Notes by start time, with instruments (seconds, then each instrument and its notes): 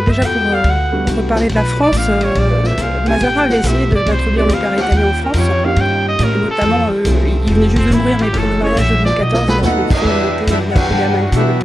Already playing: upright bass G2, steel-string acoustic guitar F#4 A4, trumpet B4
0.07 trumpet E5, kick
0.21 upright bass E2, steel-string acoustic guitar G3 B3 F#4 A4, kick, hi-hat pedal, ride
0.25 trumpet G5
0.49 saxophone section G3 B3 F#4 A4
0.54 trumpet F5
0.64 upright bass D2, steel-string acoustic guitar G3 B3 F#4 A4, kick, ride
0.70 trumpet F#5
0.92 grand piano G3 A3 B3 D4 F#4
1.07 upright bass C2, steel-string acoustic guitar G3 B3 F#4 A4, kick, hi-hat pedal, ride
1.36 snare
1.49 upright bass B1, steel-string acoustic guitar B2 A3 D4 F4, kick, ride
1.55 trumpet B4
1.82 trumpet D5
1.92 upright bass A1, steel-string acoustic guitar B2 A3 D4 F4, kick, hi-hat pedal, ride
1.97 trumpet F5
2.21 trumpet C#5, ride
2.35 upright bass A#1, steel-string acoustic guitar A#3 D4 G#4 C5, trumpet D5, kick, ride
2.64 trumpet E5, snare
2.78 upright bass C2, steel-string acoustic guitar A#3 D4 G#4 C5, kick, hi-hat pedal, ride
2.82 trumpet F5
3.06 grand piano A3 B3 C4 E4 G4, trumpet G#5, ride
3.20 upright bass A1, steel-string acoustic guitar A3 C4 G4 B4, trumpet G5, kick, ride
3.50 trumpet F#5, snare
3.63 upright bass B1, steel-string acoustic guitar A3 C4 G4 B4, grand piano A3 B3 C4 E4 G4, trumpet E5, kick, snare, hi-hat pedal, ride
3.92 trumpet D5, kick
4.06 upright bass C2, steel-string acoustic guitar A3 C4 G4 B4, kick, ride
4.11 trumpet C5
4.36 grand piano A3 B3 C4 E4 G4, trumpet D5
4.49 upright bass D2, steel-string acoustic guitar A3 C4 G4 B4, kick, hi-hat pedal, ride
4.54 trumpet F5
4.76 saxophone section F3 C#4 D#4 G4, snare, ride
4.82 trumpet F#5
4.91 upright bass D#2, steel-string acoustic guitar D#3 G3 C#4 F4, kick, ride
4.97 trumpet G5
5.24 trumpet A#4
5.34 upright bass F2, steel-string acoustic guitar D#3 G3 C#4 F4, saxophone section F3 C#4 D#4 G4, kick, hi-hat pedal, ride
5.39 trumpet C#5
5.63 grand piano A#3 C#4 D#4 F4 G4, trumpet F5
5.76 upright bass G2, steel-string acoustic guitar D#3 G3, kick, ride
5.80 steel-string acoustic guitar C#4 F4, trumpet G5
6.08 trumpet D#5
6.19 upright bass A2, steel-string acoustic guitar D#3 G3 C#4 F4, grand piano A#3 C#4 D#4 F4 G4, kick, hi-hat pedal, ride
6.23 trumpet A#4
6.48 trumpet A4, muted upright bass stroke
6.61 upright bass F2, steel-string acoustic guitar F2 E3 A3 C4, saxophone section F3 C4 A4, kick, ride
6.90 muted upright bass stroke
7.05 upright bass C2, steel-string acoustic guitar F2 E3 A3 C4, grand piano A3 C4 E4 F4 G4, kick, hi-hat pedal, ride
7.47 upright bass F1, steel-string acoustic guitar F2 E3 A3 C4, kick, ride
7.76 trumpet C4, kick, ride
7.90 upright bass A1, steel-string acoustic guitar F2 E3 A3 C4, trumpet E4, kick, hi-hat pedal
8.19 trumpet G4, ride
8.32 upright bass F#1, steel-string acoustic guitar F#2 E3 A3 C#4, saxophone section F#3 C#4 E4 A4, kick, ride
8.38 trumpet A4
8.62 grand piano A3 C#4 E4 F#4 G#4, trumpet C#5
8.76 upright bass A#1, steel-string acoustic guitar F#2 E3 A3 C#4, trumpet E5, kick, hi-hat pedal, ride
9.05 trumpet D5, snare
9.18 upright bass B1, steel-string acoustic guitar B2 F#3 A3 D#4, trumpet D#5
9.34 snare
9.47 saxophone section F#3 B3 D#4 A4, trumpet B4, snare
9.61 upright bass D#2, steel-string acoustic guitar B2 F#3 A3 D#4, grand piano A3 B3 D#4 F#4 B4, trombone section A3 D#4 F#4, snare, hi-hat pedal
9.65 trumpet section D#4 A4 B4 F#5
9.90 trombone section G3 B3 E4, trumpet section D4 G4 B4 E5, muted upright bass stroke, kick, crash
10.04 upright bass E2, steel-string acoustic guitar E3 G3 D4 F#4, kick
10.47 upright bass F#2, steel-string acoustic guitar E3 G3 D4 F#4, trombone section G3 B3 E4, trumpet section D4 G4 B4 E5, kick, hi-hat pedal, ride
10.69 trumpet section F#5
10.75 saxophone section E3 G3 D4 F#4, trombone section B3 D4 G4, trumpet section D4 B4 F#5 G5, kick, crash
10.90 upright bass G2, steel-string acoustic guitar E3 G3 D4 F#4
11.18 saxophone section E3 G3 D4 F#4
11.32 upright bass B2, steel-string acoustic guitar E3 G3 D4 F#4, trombone section G3 B3 E4, trumpet section D4 G4 B4 E5, kick, hi-hat pedal, ride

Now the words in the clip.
déjà pour euh, reparler de la France, euh, Mazarin avait essayé d'introduire l'opéra italien en France. Et notamment, euh, il venait juste de mourir, mais pour le mariage de Louis XIV, il a fait, monter euh, l'Ercole Amante de,